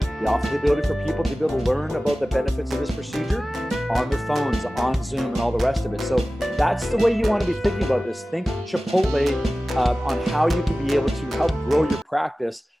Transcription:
Already playing: C4 D4 E4 F4
0.02 D2 A4, kick, closed hi-hat
0.24 C2 C4 E4 F4 E5, snare, closed hi-hat
0.42 E2 A4, snare, closed hi-hat
0.66 C4 E4 F4 D5, kick, closed hi-hat
0.70 D5
0.82 G1 G2 G3 A3 B3 F4, kick, closed hi-hat
1.07 A3 F4 G4 B4, closed hi-hat
1.25 A1, kick, snare, closed hi-hat
1.48 B1 A3 F4 G4 D5, closed hi-hat
1.58 snare
1.66 G1, kick, closed hi-hat
1.89 A1 A3 F4 G4 B4, closed hi-hat
2.06 C#2, snare, closed hi-hat
2.31 A3 F4 G4 A4, kick, closed hi-hat
2.48 C2 C3 E3 B3 C4 D4, kick, closed hi-hat
2.71 C4 E4 B4 D5, clap, closed hi-hat
2.89 A1, kick, snare, closed hi-hat
3.13 B1 C4 E4 G4 B4 D5, clap, closed hi-hat
3.22 snare
3.30 D2 A4, kick, closed hi-hat
3.54 C4 E4 B4 E5, snare, clap, closed hi-hat
3.70 A#1 B4, snare, closed hi-hat
3.94 C4 E4 B4 D5, kick, clap, closed hi-hat
4.11 A1 A2 G3 A3 C#4 F4 A4, kick, closed hi-hat
4.35 A3 F4 G4 C#5, clap, closed hi-hat
4.53 F2, kick, snare, closed hi-hat
4.76 C#2 A3 F4 G4 D#5, clap, closed hi-hat
4.94 A1, kick, closed hi-hat
5.17 C2 A3 F4 G4 C#5, clap, closed hi-hat
5.35 A#1 G5 C6, snare, closed hi-hat
5.59 C5 F5, kick, clap, closed hi-hat
5.75 A1 A2 F#3 B3 C4 E4, kick, closed hi-hat
5.99 B3 E4 F#4 C5, clap, closed hi-hat
6.18 C2, kick, snare, closed hi-hat
6.40 D2 B3 E4 F#4 C5 D5, clap, closed hi-hat
6.51 snare
6.59 B1, kick, closed hi-hat
6.81 E1 B3 E4 F#4 A4 B4, clap, closed hi-hat
6.91 C5
6.98 G#1 E5, snare, closed hi-hat
7.23 B3 E4 F#4 B4 D5, kick, clap, closed hi-hat
7.39 G1 G3 A3 F4, kick, snare, crash
7.64 G1 A3 F4 G4 B4, kick, snare
7.81 G1 A3 F4 G4 B4, kick, snare
8.46 G1 A3 F4 G4 A4, kick, snare, crash
8.75 snare
8.87 snare
8.95 snare
9.03 C2 C3 A3 E4 A4, kick, crash
9.27 G3 B3 E4 G4 C5, clap, ride
9.45 B1, kick, snare, ride
9.69 A3 B3 E4 G4 A4 B4, clap, ride
9.77 snare
9.86 C2 B3 E4 G4 B4, kick, ride
10.09 B3 E4 G4 D5, clap, ride
10.26 A#1, snare, ride
10.50 G3 B3 C4 E4 G4 C5, kick, clap, ride
10.67 A1 A2, kick, ride
10.90 A3 E4 G4 C5, clap, ride
11.07 B1 G3 C4 E4 G4, kick, snare, ride
11.32 C2 A3 E4 G4 B4, clap, ride
11.41 snare
11.49 D2 A3 C4 E4 A4, kick, ride
11.72 A3 E4 G4 C5, clap, ride
11.90 E2, snare, ride

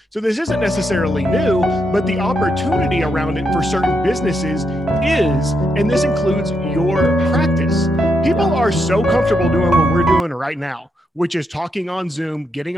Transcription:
0.47 B1 D5
0.91 F#2
1.25 F#3 E5
1.63 F#4 F#5
2.04 F#3
2.36 F#2 G5
2.72 C#2 F#5
3.13 C#3
3.46 F#3 G5
3.83 F#4 F#5
4.21 F#3
4.56 C#3
4.87 D2 E5
5.25 D3
5.60 F#3
5.92 F#4 D5
6.30 F#3
6.65 D3
6.96 C#5
7.00 E2
7.35 E3
7.68 G3
7.99 E5
8.03 E4
8.38 G3
8.74 E3
9.04 A1 C#5
9.42 E2
9.72 E3 C#6
10.07 E4 B5

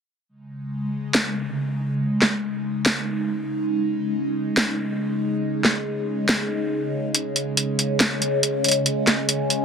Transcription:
0.29 C#3 G#3 D#4
1.15 snare
2.22 snare
2.86 snare
4.57 snare
5.65 snare
6.29 snare
7.15 C#4, closed hi-hat
7.36 closed hi-hat
7.57 closed hi-hat
7.79 closed hi-hat
8.00 snare, closed hi-hat
8.22 closed hi-hat
8.43 closed hi-hat
8.64 closed hi-hat
8.68 closed hi-hat
8.71 closed hi-hat
8.86 closed hi-hat
9.07 snare, closed hi-hat
9.29 closed hi-hat
9.50 closed hi-hat

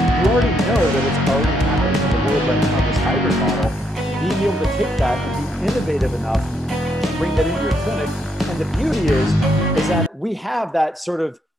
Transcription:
Already playing: F#4 F#5
0.07 E1 E3 G#3 B3 E4, kick
0.24 E1 E4 E5, kick, crash
0.42 E1 D#4 D#5, kick
0.58 E1 C#4 C#5, snare, crash
0.75 F#1 F#2 C#3 F#3 A#3 C#4, kick, crash
0.93 F#1 A#3 A#4, crash
1.11 F#1
1.26 F#1, snare, crash
1.43 F#1 F#2 C#3 F#3 A#3 C#4, kick
1.47 D#4 D#5
1.60 F#1, kick, crash
1.78 F#1 C#4 C#5, kick
1.94 G1, snare, crash
2.10 G#1 G#2 D#3 G#3 B3 D#4, kick
2.28 G#1 B3 B4, crash
2.47 G#1 D#4 D#5
2.62 G#1, snare, crash
2.78 G#1 G#2 D#3 G#3 B3 D#4 D#5, kick
2.95 F#1 F#2 C#3 F#3 A#3 C#4 A#4, kick, snare
3.14 F#1
3.30 F#1, snare
3.47 snare
3.62 G#1, kick, open hi-hat
3.81 G#1
3.96 G#1 B3 B4, open hi-hat
4.13 B3 B4
4.30 G#1 D#4 D#5, snare, open hi-hat
4.48 F#2
4.64 G#1 C#4 C#5, kick, open hi-hat
4.83 G#1 B3 B4
4.98 F#1 A#3 A#4, kick, open hi-hat
5.17 F#1
5.33 F#1, open hi-hat
5.51 F#1
5.67 F#1, snare, open hi-hat
5.84 F#1
6.01 F#1, kick, open hi-hat
6.34 E1, kick, open hi-hat
6.53 E1
6.68 E1 B3, open hi-hat
6.72 B4
6.86 B3 B4
7.03 E1 D#4 D#5, snare, open hi-hat
7.21 C#2
7.37 E1 E4 E5, kick, open hi-hat
7.54 E1 C#4 C#5
7.71 G1 D4 D5, kick, open hi-hat
7.90 G1
8.06 G1, open hi-hat
8.23 G1
8.40 G1, snare, open hi-hat
8.58 G1
8.74 G1, kick, open hi-hat
8.92 snare
9.07 G#1 G#2 D#3 G#3, kick, crash
9.25 G#1 G#2 D#3
9.42 G#1 G#2 D#3 C#4 C#5, open hi-hat
9.58 G#2 D#3 C#4 C#5
9.75 G#1 G#2 D#3 G#3 D#4 D#5, snare, open hi-hat
9.93 F#2 G#2 D#3

